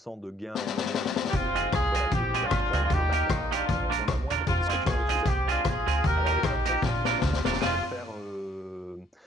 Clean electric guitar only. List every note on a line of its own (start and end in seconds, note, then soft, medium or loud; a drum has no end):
1.55 1.68 G#3 medium
1.55 1.68 C4 medium
1.55 1.68 F4 medium
1.55 1.68 G#4 medium
1.94 2.07 G#3 medium
1.94 2.07 C4 medium
1.94 2.08 F4 medium
1.94 2.08 G#4 medium
2.34 2.47 G#3 medium
2.34 2.47 C4 medium
2.34 2.47 F4 medium
2.34 2.47 G#4 medium
2.73 2.86 G#3 medium
2.73 2.86 C4 medium
2.73 2.86 F4 medium
2.73 2.87 G#4 medium
3.12 3.25 A#3 medium
3.12 3.25 D#4 medium
3.12 3.25 G4 medium
3.12 3.26 A#4 medium
3.51 3.64 A#3 medium
3.51 3.64 D#4 medium
3.51 3.65 G4 medium
3.51 3.65 A#4 medium
3.69 muted clean electric guitar stroke soft
3.90 4.03 A#3 medium
3.90 4.03 D4 loud
3.90 4.04 F4 medium
3.90 4.04 A#4 medium
4.30 4.43 A#3 medium
4.30 4.43 D4 medium
4.30 4.43 F4 medium
4.30 4.44 A#4 medium
4.69 4.82 G#3 medium
4.69 4.82 C4 medium
4.69 4.82 F4 medium
4.69 4.83 G#4 medium
5.09 5.21 G#3 medium
5.09 5.22 C4 medium
5.09 5.22 F4 medium
5.09 5.22 G#4 medium
5.48 5.60 G#3 medium
5.48 5.61 C4 medium
5.48 5.61 F4 loud
5.48 5.61 G#4 medium
5.86 5.99 G#3 medium
5.86 6.00 C4 medium
5.86 6.00 F4 medium
5.86 6.00 G#4 medium
6.26 6.39 A#3 medium
6.26 6.39 D#4 medium
6.26 6.39 G4 medium
6.26 6.39 A#4 loud
6.65 6.78 A#3 medium
6.65 6.78 D#4 medium
6.65 6.79 G4 medium
6.65 6.79 A#4 medium
7.05 7.18 A#3 medium
7.05 7.18 D4 medium
7.05 7.18 F4 medium
7.05 7.18 A#4 medium
7.45 7.57 A#3 medium
7.45 7.58 D4 medium
7.45 7.58 F4 medium
7.45 7.58 A#4 medium
7.60 7.74 G#3 medium
7.60 7.74 C4 medium
7.60 7.75 F4 medium
7.60 7.75 G#4 medium